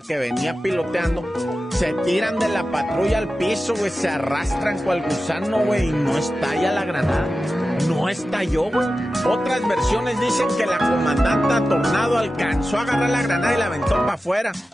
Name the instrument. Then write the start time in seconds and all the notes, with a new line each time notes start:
grand piano
0.31 B2 F#5
0.70 D#5
0.83 F#3 B3 D#4 B4
1.23 A#4
1.35 B2 B4
1.48 A4
1.74 B4
1.85 F#3 B3 D#4 B4
1.98 C#5
2.24 D#5
2.37 E2 G#3 B3 E4 B5
2.76 G#5
2.88 C#2 G#3 C#4 E4 E5
3.02 D#5
3.30 C#5
3.41 F#2 B3 D#4 F#4 D#5
3.96 F#2 A#3 C#4 F#4
4.50 C#2 B3 C#4 F4 G#5
4.90 F5
5.03 F#2 A#3 C#4 F#4 D#5
5.42 C#5
5.55 B2 A3 B3 F#4 D#5
5.93 B4
6.05 E2 G#3 B3 E4 A#4
6.43 G#4
6.56 F#2 F#3 B3 D#4 F#5
6.96 D#5
7.08 F#2 F#3 A#3 E4 C#5
7.49 A#4
7.62 B2 B4
7.70 C#5
7.77 B4
8.18 F#3 B3 D#4
8.73 B1 B2 F#5 D#6 F#6
9.13 D#5 D#6
9.24 F#3 B3 D#4 B4 F#5 B5
9.64 A#4 A#5
9.76 B1 B2 B4 B5
9.89 A4 A5
10.16 B4 B5
10.28 F#3 B3 D#4 B4 B5
10.42 C#5 C#6
10.68 D#5 D#6
10.79 E1 E2 G#3 B3 E4 G#5 E6 G#6
11.18 E5 E6
11.30 C#2 C#3 G#3 C#4 E4 D#5 D#6
11.43 C#5 C#6
11.71 E5 E6
11.83 F#1 F#2 B3 D#4 F#4 F#5 D#6 F#6
12.37 F#1 F#2 A#3 C#4 F#4
12.91 C#2 C#3 B3 C#4 F4 G#5 F6 G#6
13.31 F5 F6
13.44 F#1 F#2 A#3 C#4 F#4 D#5 D#6
13.82 C#5 C#6
13.94 B1 B2 A3 B3 F#4 D#5 B5 D#6